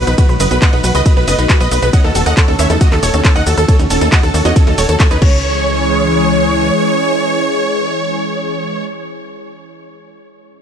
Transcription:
Already playing: D#3 F#3 B3 F#4
0.07 B1 D#4 B4, closed hi-hat, shaker
0.18 D#3 F#3 A3 F#4 B4, kick, closed hi-hat, ride, shaker
0.29 B1 B4
0.40 F#1 D#3 F#3 A3 F#4 B4 D#5, open hi-hat, shaker
0.51 B1 B3 B4, closed hi-hat, shaker
0.62 B3 D#5 F#5, kick, clap, closed hi-hat, ride, shaker
0.73 B1 D#3 F#3 A3 D#4 F#4 B4, closed hi-hat
0.84 B1 D#3 F#3 A3 F#4 B4, open hi-hat, shaker
0.95 C#2 B4 D#5, closed hi-hat, shaker
1.06 D#3 F#3 A3 F#4 B4 D#5, kick, closed hi-hat, ride, shaker
1.17 B1 B3 B4
1.28 F#1 B3 B4 D#5, open hi-hat, shaker
1.39 B1 D#3 F#3 A3 D#4 F#4 B4, closed hi-hat, shaker
1.49 F#4 B4, kick, clap, closed hi-hat, ride, shaker
1.60 B1 B4 D#5, closed hi-hat, shaker
1.71 B1 D#3 F#3 A3 F#4 B4 D#5, open hi-hat, shaker
1.82 B1 B3 B4, closed hi-hat, shaker
1.93 D#3 A3 C#4 F#4 D#5 F#5, kick, closed hi-hat, ride, shaker
2.04 D#2 D#4 A4
2.15 D#1 D#3 A3 C#4 F#4 A4, open hi-hat, shaker
2.26 D#2 A4 D#5 F#5, closed hi-hat, shaker
2.37 A4 C#5, kick, clap, closed hi-hat, ride, shaker
2.48 D#2 D#3 A3 C#4 F#4 A4, closed hi-hat
2.59 D#2 D#3 A3 C#4 F#4 C#5 E5, open hi-hat, shaker
2.70 E2 D#4 A4, closed hi-hat, shaker
2.81 D#3 A3 C#4 F#4 D#5, kick, closed hi-hat, ride, shaker
2.92 D#2 A4, clap
3.03 D#1 A4 C#5, open hi-hat, shaker
3.14 D#2 D#3 A3 C#4 F#4 A4, closed hi-hat, shaker
3.24 C#4 A4, kick, clap, closed hi-hat, ride, shaker
3.35 D#2 D#4 D#5 F#5, closed hi-hat, shaker
3.46 D#2 D#3 A3 C#4 F#4 A4, open hi-hat, shaker
3.57 D#2 A4, closed hi-hat, shaker
3.68 D#3 A3 C#4 F#4 A4 C#5, kick, closed hi-hat, ride, shaker
3.79 D#2 C#4, closed hi-hat, shaker
3.90 D#1 D#3 A3 C#4 F#4 A4, open hi-hat, shaker
4.01 D#2 D#4 A4, closed hi-hat, shaker
4.12 F#4 D#5 F#5, kick, clap, closed hi-hat, ride, shaker
4.23 D#2 D#3 A3 C#4 F#4 A4, closed hi-hat
4.34 D#2 D#3 A3 C#4 F#4 A4 C#5, open hi-hat, shaker
4.45 E2 C#4 F#4 D#5, closed hi-hat, shaker
4.56 D#3 A3 C#4 F#4 A4, kick, closed hi-hat, ride, shaker
4.67 D#2 D#4 A4, closed hi-hat
4.78 D#1 F#4 A4 C#5, open hi-hat, shaker
4.89 D#2 D#3 A3 C#4 F#4 A4, closed hi-hat, shaker
5.00 A4 C#5, kick, clap, closed hi-hat, ride, shaker
5.11 D#2 C#4 D#4 B4, closed hi-hat, shaker
5.22 C#2 E3 G#3 C#4 G#4 C#5, kick, crash

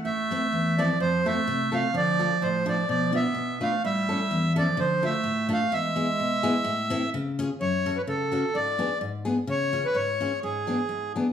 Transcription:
0.04 A2 A3 E5
0.31 C4 E4 A4
0.52 E2
0.77 F3 C4 E4 A4 D5
0.99 F2 F3 C5
1.24 A3 C4 F4 A4 E5
1.48 C3
1.72 A3 C4 F4 A4 F5
1.93 D3 F3 D5
2.19 D4 F4 A4
2.40 A2 F3 C5
2.65 F3 D4 F4 A4 D5
2.87 B2 F3 D5
3.12 B3 D4 F4 B4 E5
3.35 B2
3.61 A3 D4 F4 B4 F5
3.84 A2 G3 E5
4.09 C#4 E4 A4
4.31 E2
4.56 F3 C#4 E4 A4 D5
4.77 D3 F3 C5
5.02 A3 D4 F4 A4 E5
5.24 A2
5.49 A3 D4 F4 A4
5.53 F5
5.72 E2 G#3 E5
5.96 B3 E4 G#4
6.20 B2
6.43 B3 E4 G#4
6.64 A2
6.90 C4 E4 A4
7.14 C#3
7.39 C#4 F4 G#4
7.61 F#2 C#5
7.86 C#4 F#4 A4
7.97 B4
8.07 C#3 A4
8.32 C#4 F#4 A4
8.55 G#2 D5
8.79 B3 D4 G#4
9.01 G#2
9.25 B3 D4 G#4
9.47 C#3 C#5
9.73 C#4 F4 G#4
9.85 B4
9.94 G#2 C#5
10.20 C#4 F4 G#4
10.43 G#2 G#4
10.67 B3 D4 G#4
10.89 G#2
11.16 B3 D4 G#4

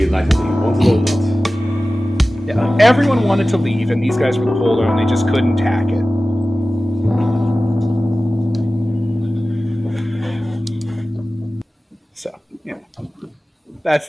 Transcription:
Already playing: D2 G3 B3 C4 E4
0.28 G2 A3 B3, kick, closed hi-hat
0.33 D4 E4
1.07 closed hi-hat
1.45 cross-stick, closed hi-hat
2.20 kick, closed hi-hat
2.55 A2 G3 B3
2.60 C4 E4
4.09 C4 F#4
4.47 D4 G4
4.66 B3 E4
4.81 G2 A3 A#3
4.86 D4 E4
4.91 B3
7.04 A2 G3
7.11 B3 C4
7.18 E4

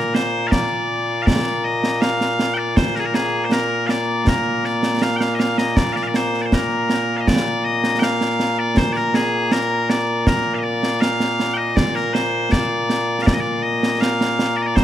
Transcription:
Already playing: A#2 A#3 A#4
0.14 C5, snare
0.47 F5
0.51 D5, concert bass drum, snare
1.22 D5 F5
1.27 concert bass drum, snare
1.65 D#5
1.84 snare
2.01 F5, snare
2.21 snare
2.39 snare
2.54 D5 G5
2.76 C5, concert bass drum, snare
2.96 G#4 A#4, snare
3.05 A#4
3.14 G#4, snare
3.45 C5
3.52 A#4, snare
3.87 D5 F5, snare
4.27 A#4, concert bass drum, snare
4.64 D5, snare
4.83 snare
5.02 F5, snare
5.16 G5
5.20 F5, snare
5.35 D#5
5.39 F5, snare
5.58 D#5, snare
5.77 D5, concert bass drum, snare
5.93 D5 F5, snare
6.03 F5
6.07 D5
6.14 C5, snare
6.34 snare
6.41 C5 D5
6.52 A#4, concert bass drum, snare
6.90 snare
7.17 D#5 F5
7.27 D5, concert bass drum, snare
7.65 D#5
7.84 snare
7.99 F5 G5, snare
8.21 snare
8.40 snare
8.59 D5
8.77 C5, concert bass drum, snare
8.92 D5, snare
8.96 A#4
9.14 G#4, snare
9.52 A#4, snare
9.89 D5, snare
10.27 A#4, concert bass drum, snare
10.54 F5
10.58 D#5
10.63 D5
10.83 snare
11.01 F5, snare
11.20 snare
11.40 snare
11.54 D#5 G5
11.76 D5, concert bass drum, snare
11.95 A#4, snare
12.13 C5, snare
12.51 D5, concert bass drum, snare
12.90 snare
13.22 F5
13.26 D5, concert bass drum, snare
13.34 D#5
13.40 D5
13.63 D#5
13.83 snare
14.00 F5, snare
14.21 snare
14.39 snare
14.57 D5
14.62 D5 D#5
14.75 C5, concert bass drum, snare

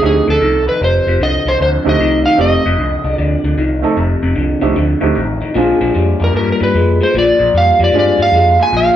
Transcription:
0.02 D2 F2 D3 A3 C4 D#4 G4
0.06 G#4
0.28 D2 F2 D3 A4
0.41 C2 F2 D#3
0.67 F2 D#3 B4
0.81 F1 F2 C3 C5
1.07 F1 F2 C3
1.20 C2 F2 D3 D#5
1.45 C2 F2 D3 C5
1.60 D2 F2 D3 C5
1.84 D2 F2 D3 A3 C4 D#4 G4
1.89 D#5
2.00 F2 D#3
2.26 F2 D#3 F5
2.37 F1 F2 C3 A3 C4 D#4 G4 D#5
2.65 F1 F2 C3
2.79 C2 F2 D3
3.04 C2 F2 D3
3.16 D2 F2 D3 D5
3.44 D2 F2 D3
3.57 C2 F2 D#3
3.82 F2 D#3 A3 C4 D#4 A4
3.97 F1 F2 C3
4.22 F1 F2 C3
4.35 C2 F2 D3
4.61 C2 F2 D3 A3 C4 D#4 G4
4.75 D2 F2 D3
5.01 D2 F2 D3 A3 C4 D#4 G4
5.15 A1 F2 D#3
5.41 F2 D#3
5.54 A#1 A#2 F3 G#3 C4 D4 F4
5.81 A#1 A#2 F3
5.94 F2 A#2 G3
6.20 F2 A#2 G3
6.24 A#4
6.34 G2 A#2 G3 A#4
6.52 A#4
6.60 G2 A#2 G3 B4
6.74 F2 A#2 G#3
7.01 A#2 G#3 C5
7.14 A#1 A#2 F3
7.18 D5
7.39 A#1 A#2 F3
7.53 F2 A#2 G3
7.57 F5
7.79 F2 A#2 G3
7.84 D5
7.92 G2 A#2 G3 G#3 C4 D4 F4
7.99 D5
8.18 G2 A#2 G3 F5
8.32 F2 A#2 G#3
8.59 A#2 G#3 G#5
8.73 A#1 A#2 F3
8.77 F5

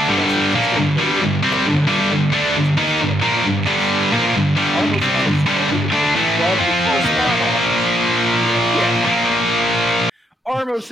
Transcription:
0.08 G2 D3 G3
0.54 A#2 F3 A#3
0.76 G2 D3
0.98 G2 D3 G3
1.22 G2 D3
1.43 C3 G3 C4
1.66 G2 D3
1.87 G2 D3 G3
2.11 G2 D3
2.32 D3 A3 D4
2.55 G2 D3
2.77 D#3 A#3 D#4
3.00 G2 D3
3.22 A#2 F3 A#3
3.45 G2 D3
3.67 G2 D3 G3
4.12 A#2 F3 A#3
4.34 G2 D3
4.57 G2 D3 G3
4.80 G2 D3
5.02 C3 G3 C4
5.25 G2 D3
5.46 G2 D3 G3
5.70 G2 D3
5.92 D3 A3 D4
6.15 A2 E3 A3
6.58 F3 C4 F4
7.03 D#3 A#3 D#4
7.25 A#2 F3 A#3
9.04 A#2 F3 A#3

